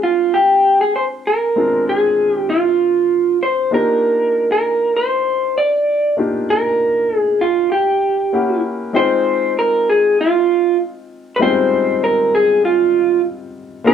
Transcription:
Already playing: G#3 C4 D4 F4 G5
0.03 F4
0.34 G4
0.81 G#4
0.96 C5
1.27 A#4
1.56 G#3 C4 D4 F4 A#4
1.89 G#4
2.33 G4
2.50 F4
3.43 C5
3.71 A#3 D4 D#4 F4 G4 A#4
4.52 A#4
4.97 C5
5.58 D5
6.17 A#3 D4 D#4 F4 G4
6.50 A#4
7.17 G#4
7.41 F4
7.72 G4
8.33 A#3 C#4 E4 G4 F#5
8.93 G#3 C4 D#4 F4 C5 G5
9.59 A#4
9.89 G#4
10.21 F4
11.36 G3 C4 B4
11.40 D#4 F4 C5 G5
11.46 G#3
12.04 A#4
12.35 G#4
12.65 F4
13.84 A#3 C4 D4 F4 G#4 C5

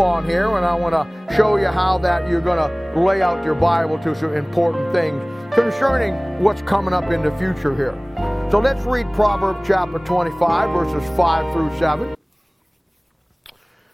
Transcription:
Already playing: G#1 F#3 A#3 C4 D#4 G#4 C5 D#5 F#5
0.92 muted upright bass stroke
1.28 C#2 F3 A#3 E5
1.32 C#3 F3 A#3 D#4 G#4 A#4 F5
2.07 D#5
2.46 C#5
3.21 G#4 A#4 F5
3.59 G#2
4.73 C5
5.52 D5
5.56 F4 A4
5.88 D2 D3 F3 A3 C4 E5
7.02 G#1 E5
7.06 A4 C5
8.17 G1 D#3 F3 G3 F4 F5
8.22 B3 D#4 B4 A#5
9.29 A#1 C#6
10.09 B5
10.47 C2 G3 A#3 C4 D#4 A#4 C6
10.56 D#5 G5
11.27 A#5
11.31 D#5 G5

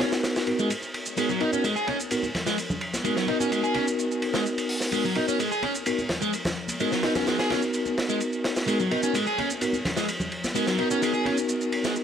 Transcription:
Already playing: B3 D#4 F#4 A#4
0.00 C#4, snare, ride, high conga
0.12 snare, ride, shaker
0.23 snare, ride, shaker
0.36 snare, ride, shaker
0.47 B3 D#4 F#4 A#4, ride
0.59 G#3, ride, shaker
0.70 ride, shaker
0.83 shaker
0.94 ride
1.06 shaker
1.17 G#3 B3 D#4 F#4 A#4, ride, shaker
1.29 F#3, shaker
1.40 B3 D#4 F#4 A#4, ride
1.53 B3 C#4 D#4 F#4 A#4, shaker
1.64 G#3, ride, shaker
1.76 G#4, shaker
1.87 C#4, ride, high conga
2.00 shaker
2.11 B3 D#4 F#4 A#4, ride, shaker
2.23 high conga, shaker
2.35 snare, ride, low conga
2.46 G#3, snare, shaker
2.58 ride, shaker
2.70 low conga, shaker
2.81 ride
2.94 snare, high conga, shaker
3.05 G#3 B3 D#4 F#4 A#4, ride, shaker
3.16 F#3, snare, shaker
3.28 B3 D#4 F#4 A#4, ride
3.40 B3 C#4 D#4 F#4 A#4, shaker
3.52 G#3, ride, shaker
3.64 G#4, ride, shaker
3.74 C#4, ride, high conga
3.88 shaker
3.99 shaker
4.11 shaker
4.22 ride
4.34 G#3, snare, ride, shaker
4.46 ride, shaker
4.58 ride, shaker
4.69 open hi-hat
4.80 snare, shaker
4.92 G#3 B3 D#4 F#4 A#4, ride, shaker
5.05 F#3, shaker
5.15 B3 D#4 F#4 A#4, ride
5.28 B3 C#4 D#4 F#4 A#4, shaker
5.39 G#3, ride, shaker
5.51 G#4, shaker
5.63 C#4, ride, high conga
5.75 shaker
5.86 B3 D#4 F#4 A#4, ride, shaker
5.98 high conga, shaker
6.09 snare, ride, low conga
6.22 G#3, ride, shaker
6.33 ride, shaker
6.45 snare, ride, low conga, shaker
6.56 ride
6.68 ride, high conga, shaker
6.80 G#3 B3 D#4 F#4 A#4, ride, shaker
6.92 F#3, snare, shaker
7.03 B3 D#4 F#4 A#4, snare, ride
7.15 B3 C#4 D#4 F#4 A#4, snare, ride, low conga, shaker
7.27 G#3, snare, ride, shaker
7.39 G#4, snare, ride, shaker
7.50 C#4, snare, ride, high conga
7.62 shaker
7.74 ride, shaker
7.86 high conga, shaker
7.98 snare, ride
8.09 G#3, shaker
8.21 ride, shaker
8.33 shaker
8.44 snare, ride
8.56 snare, ride, shaker
8.68 G#3 B3 D#4 F#4 A#4, ride, shaker
8.80 F#3, shaker
8.91 B3 D#4 F#4 A#4, ride
9.03 B3 C#4 D#4 F#4 A#4, shaker
9.14 G#3, ride, shaker
9.27 G#4, shaker
9.38 C#4, ride, high conga
9.50 shaker
9.61 B3 D#4 F#4 A#4, ride, shaker
9.73 high conga, shaker
9.85 snare, ride, low conga
9.96 G#3, snare, shaker
10.09 ride, shaker
10.20 low conga, shaker
10.32 ride
10.44 snare, high conga, shaker
10.55 G#3 B3 D#4 F#4 A#4, ride, shaker
10.67 F#3, snare, shaker
10.79 B3 D#4 F#4 A#4, ride
10.91 B3 C#4 D#4 F#4 A#4, shaker
11.02 G#3, ride, shaker
11.13 G#4, ride, shaker
11.25 C#4, ride, high conga
11.38 shaker
11.49 shaker
11.61 shaker
11.72 ride
11.84 G#3, snare, ride, shaker
11.96 ride, shaker

